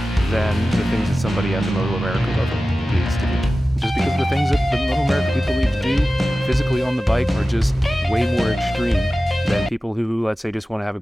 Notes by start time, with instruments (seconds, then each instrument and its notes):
Already playing: picked electric bass A#1, distorted electric guitar A#2 F3 A#3
0.17 picked electric bass F1, distorted electric guitar F2 C3 F3, kick, open hi-hat
0.51 open hi-hat
0.71 picked electric bass A#1, distorted electric guitar A#2 F3 A#3, snare, open hi-hat
1.05 picked electric bass F1, distorted electric guitar F2 C3, open hi-hat
1.26 picked electric bass G#1, distorted electric guitar G#2 D#3 G#3, snare
1.61 snare
1.80 high tom
2.14 picked electric bass A#1, distorted electric guitar A#2 F3 A#3, high tom
2.34 picked electric bass D#2, distorted electric guitar D#3 A#3 D#4, mid tom
2.51 mid tom
2.69 mid tom
2.79 mid tom
2.89 picked electric bass A#1, distorted electric guitar A#2 F3 A#3, mid tom
3.06 floor tom
3.23 floor tom
3.33 floor tom
3.43 picked electric bass C2, kick, open hi-hat
3.78 open hi-hat
3.83 electric slide guitar G5
3.98 picked electric bass F2, electric slide guitar F5, snare, open hi-hat
4.19 electric slide guitar G5
4.32 open hi-hat
4.37 electric slide guitar F#5
4.53 picked electric bass C2, electric slide guitar F5, kick, open hi-hat
4.72 electric slide guitar D#5
4.88 electric slide guitar F5, open hi-hat
5.08 picked electric bass F2, electric slide guitar D#5, snare, open hi-hat
5.29 electric slide guitar C5
5.43 picked electric bass C2, open hi-hat
5.48 electric slide guitar D#5
5.63 picked electric bass G2, electric slide guitar C5, kick, open hi-hat
5.84 electric slide guitar C5
5.98 picked electric bass C2, kick, open hi-hat
6.19 picked electric bass C2, snare, open hi-hat
6.52 picked electric bass C3, kick, open hi-hat
6.73 muted picked electric bass stroke, open hi-hat
7.07 picked electric bass F2, kick, open hi-hat
7.27 picked electric bass C2, snare, open hi-hat
7.62 picked electric bass C2, kick, snare, open hi-hat
7.82 picked electric bass F1, electric slide guitar D#5, kick, open hi-hat
8.05 electric slide guitar F5
8.16 open hi-hat
8.21 electric slide guitar C5
8.37 picked electric bass A#1, electric slide guitar D#5, snare, open hi-hat
8.58 electric slide guitar F5
8.71 electric slide guitar C5, open hi-hat
8.91 picked electric bass F1, electric slide guitar D#5, kick, open hi-hat
9.13 electric slide guitar F5
9.26 open hi-hat
9.31 electric slide guitar C5
9.46 picked electric bass A#1, electric slide guitar D#5, snare, open hi-hat